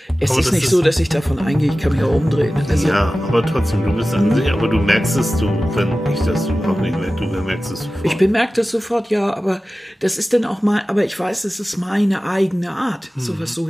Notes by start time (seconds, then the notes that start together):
0.09 E2 E3
0.18 G4
0.24 A2 A3
0.38 E2
0.53 B2
0.65 B2 D4
0.82 D3
0.96 E2
1.11 E3 B4
1.25 E2
1.40 G3
1.54 B2
1.69 E3
1.83 E2
1.98 A2
2.12 E2
2.27 B2
2.41 B2
2.56 D3
2.71 E2
2.85 E3
3.00 E2
3.14 G3
3.29 B2
3.43 E3
3.58 E2
3.73 A2
3.87 E2
4.02 B2
4.16 B2
4.31 D3
4.45 E2
4.60 E3
4.74 E2
4.89 G3
5.04 B2
5.18 E3
5.33 E2
5.47 A2
5.62 E2
5.77 B2
5.91 B2
6.06 D3
6.20 E2
6.35 E3
6.49 E2
6.64 G3
6.79 B2
6.93 E3
7.08 E2
7.22 A2
7.37 E2
7.51 B2
7.66 B2
7.80 D3
7.95 E2
8.09 E3
8.24 E2
8.39 G3
8.53 B2
8.68 E3
8.82 E2
8.97 A2
9.11 E2
9.26 B2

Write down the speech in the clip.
es Aber ist nicht ist- so, dass ich davon eingehe, ich kann mich auch umdrehen. Also, ja, aber trotzdem, du bist an sich, aber du merkst es, du, wenn ich das überhaupt nicht merke, du bemerkst es sofort. Ich bemerke das sofort, ja, aber das ist dann auch mal, aber ich weiß, es ist meine eigene Art, sowas so